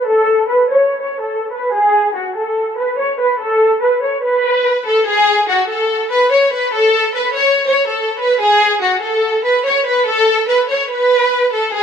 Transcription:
0.07 A4
0.49 B4
0.70 C#5
1.02 C#5
1.23 A4
1.53 B4
1.74 G#4
2.16 F#4
2.37 A4
2.78 B4
2.99 C#5
3.20 B4
3.41 A4
3.82 B4
4.03 C#5
4.24 B4
4.87 A4
5.07 G#4
5.49 F#4
5.70 A4
6.12 B4
6.33 C#5
6.53 B4
6.74 A4
7.16 B4
7.37 C#5
7.68 C#5
7.89 A4
8.20 B4
8.41 G#4
8.82 F#4
9.03 A4
9.45 B4
9.66 C#5
9.87 B4
10.08 A4
10.49 B4
10.70 C#5
10.91 B4
11.53 A4
11.74 G#4

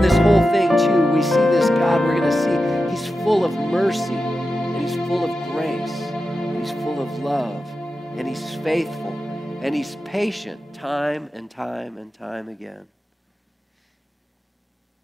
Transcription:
Already playing: C3 E3 G3 C4 E4 G4 C5 E5
0.09 A1 F4 F5
0.41 D3 F3 A#3 F4
0.70 F3 A#3 D4 D5
1.31 C4 C5
1.61 A#3 A#4
1.91 C4 C5
2.22 D4 D5
2.84 C3 A3
5.26 D3 A3
7.68 D3 F3 A3 F4

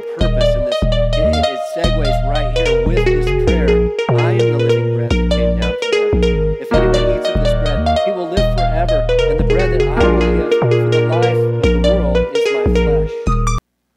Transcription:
Already playing: A#3 D4 F4 A#4
0.21 D#1 D#5
0.41 D5
0.52 D1
0.72 D#5
0.82 D#1
0.92 D5
1.13 D#5
1.23 D#2
1.33 F5
1.43 D#5
1.84 D#1 D#5
2.05 F5
2.35 D#5
2.56 B4
2.66 F1 A#4
2.86 D#1
2.97 G#4
3.06 F#4
3.27 F#1 G#4
3.37 D#1
3.47 A#1 A#4
3.68 G#4
3.99 A#4
4.09 A#2
4.18 G#4
4.39 A#4
4.60 B4
4.69 A#4
5.10 A#1 A#4
5.31 D5
5.62 B4
5.82 A#4
5.93 G#4
6.13 A#1
6.23 A#4
6.33 G#1
6.71 D#1 A#3 D#4 D#5
6.78 F#4
6.94 D5
7.05 D1
7.25 D#5
7.35 D#1
7.45 D5
7.66 D#5
7.76 D#2
7.86 F5
7.96 D#5
8.37 D#1 D#5
8.58 F5
8.89 D#5
9.09 B4
9.19 F1 A#4
9.39 D#1
9.50 G#4
9.59 F#4
9.80 F#1 G#4
9.90 D#1
9.97 A#3 D4 A#4
10.01 A#1 F4
10.21 G#4
10.52 A#4
10.62 A#2
10.71 G#4
10.92 A#4
11.13 B4
11.22 A#4
11.63 A#1 A#4
11.84 D5
12.15 B4
12.35 A#4
12.45 G#4
12.66 A#1
12.75 A#4
12.86 G#1
13.27 D#1 D#6
13.47 D6

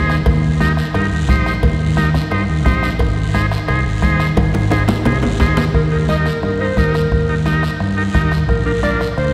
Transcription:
Already playing: D#2 D#4 G#4 C5
0.10 bombo rim, short guiro
0.26 D#2, bombo low, bombo rim, cowbell, high conga, long guiro
0.60 D#4 G4 A#4, bombo rim, high conga, short guiro
0.77 bombo rim, short guiro
0.94 G2 D#4 G4 A#4, bombo rim, cowbell, high conga, long guiro
1.12 D#2
1.29 A#1 D#4 G4 C5, bombo low, bombo rim, high conga, short guiro
1.46 bombo rim, short guiro
1.63 D#2, bombo low, bombo rim, cowbell, high conga, long guiro
1.97 D#4 G4 A#4, bombo rim, high conga, short guiro
2.14 bombo rim, low conga, short guiro
2.31 G2 D#4 G4 C5, bombo rim, cowbell, high conga, long guiro
2.49 D#2
2.64 A#1 D#4 G4 C5, bombo low, bombo rim, high conga, low conga, short guiro
2.83 bombo rim, short guiro
2.99 G#1, bombo low, bombo rim, cowbell, high conga, long guiro
3.34 D#4 G#4 C5, bombo rim, high conga, short guiro
3.51 bombo rim, short guiro
3.68 C2 D#4 G#4 C5, bombo rim, cowbell, high conga, long guiro
3.86 G#1
4.02 D#2 D#4 G#4 C5, bombo low, bombo rim, high conga, short guiro
4.20 bombo rim, short guiro
4.37 G#1, bombo low, bombo rim, cowbell, high conga, high timbale, long guiro
4.54 high conga, high timbale
4.70 D#4 G#4 C5, bombo rim, low conga, high timbale, short guiro
4.88 bombo rim, high conga, low timbale, short guiro
5.05 C2 D#4 G#4 C5, bombo rim, cowbell, low conga, low timbale, long guiro
5.23 G#1, low conga, low timbale
5.40 D#2 D#4 G#4 C5, bombo low, bombo rim, low timbale, short guiro
5.57 bombo rim, low conga, low timbale, short guiro
5.74 D#2 A#4, bombo low, bombo rim, high conga, long guiro
5.91 D#4 G4 A#4
6.09 D#4 G4 A#4 D#5, bombo rim, high conga, short guiro
6.26 A#4, bombo rim, short guiro
6.43 G2 A#4, bombo rim, high conga, long guiro
6.60 D#4 G4 A#4 C5
6.77 D#2 D#4 G4 A#4, bombo low, bombo rim, high conga, short guiro
6.94 A#4, bombo rim, short guiro
7.11 D#2, bombo low, bombo rim, high conga, long guiro
7.29 D#4 G4 A#4
7.45 D#4 G4 A#4, bombo rim, high conga, short guiro
7.63 bombo rim, short guiro
7.80 G2, bombo rim, high conga, long guiro
7.97 D#4 G4 A#4
8.14 D#2 D#4 G4 A#4, bombo low, bombo rim, high conga, short guiro
8.31 bombo rim, short guiro
8.48 A#1 A#4, bombo low, bombo rim, high conga, long guiro
8.66 D4 F4 A#4
8.83 D4 F4 A#4 D5, bombo rim, high conga, short guiro
9.00 A#4, bombo rim, short guiro
9.18 D2 C5, bombo rim, high conga, long guiro

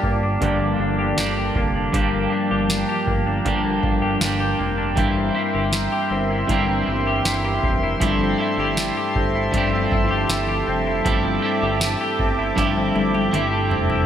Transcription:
Already playing: G2 F3 A#3 D4 G4 A#4 D5 A5 D6
0.03 G1 A#3, kick
0.23 D4
0.41 G1 G2 D3 F3 A#3 D4 G4, kick, closed hi-hat
0.60 A#3
0.80 G1 D4
0.99 G4
1.17 G1 F3 A#3 D4 G4, snare, closed hi-hat
1.37 G4
1.55 F1 A#3, kick
1.75 D4
1.93 G1 G2 D3 F3 A#3 D4 G4 G5, kick, closed hi-hat
2.14 A#3
2.30 A#3 D4 G4
2.34 F3
2.51 G1 G4
2.69 D4, snare, closed hi-hat
2.89 G4
3.07 G1 A#3, kick
3.26 D4
3.45 G1 G2 D3 F3 A#3 D4 G4, kick, closed hi-hat
3.65 A#3
3.83 G1 D4, kick
4.02 G4
4.21 G1 F3 A#3 D4 G4, snare, closed hi-hat
4.40 G4
4.59 F1 A#3
4.78 D4
4.96 G1 G2 E3 A#3 C4 E4 G4 E5 C6, kick, closed hi-hat
5.16 C4
5.35 A#3 C4 E4 G4
5.55 G1 G4
5.73 E4, snare, closed hi-hat
5.92 G4
6.11 G1 C4
6.30 E4
6.47 G1 G2 E3 A#3, kick, closed hi-hat
6.52 C4 E4 G4
6.68 C4
6.87 G1 E4
7.07 G4
7.25 G1 E4, snare, closed hi-hat
7.45 G4
7.63 F1 C4, kick
7.83 E4
8.00 G1 G2 F3 A3 C4 E4 G4 A4 E5 A5, kick, closed hi-hat
8.21 C4
8.38 C4 E4 G4
8.43 A3
8.58 G1 G4
8.77 E4, snare, closed hi-hat
8.97 G4
9.15 G1 C4, kick
9.35 E4
9.52 G1 G2 F3 A3, kick, closed hi-hat
9.56 C4 E4 G4
9.73 C4
9.92 G1 E4, kick
10.11 G4
10.29 G1 E4, snare, closed hi-hat
10.48 G4
10.67 F1 C4
10.87 E4
11.04 G1 G2 F3 A3 C4 E4 G4 D6, kick, closed hi-hat
11.25 C4
11.42 A3 C4 E4 G4
11.63 G1 G4
11.81 E4, snare, closed hi-hat
12.01 G4
12.19 G1 C4, kick
12.39 E4
12.56 G1 G2 F3 A3 C4 E4 G4, kick, snare, closed hi-hat
12.77 C4
12.95 G1 E4, high tom
13.14 G4, high tom
13.31 G1 A3 C4 E4 G4, closed hi-hat, mid tom
13.53 G4
13.71 F1 C4, floor tom
13.90 E4, floor tom

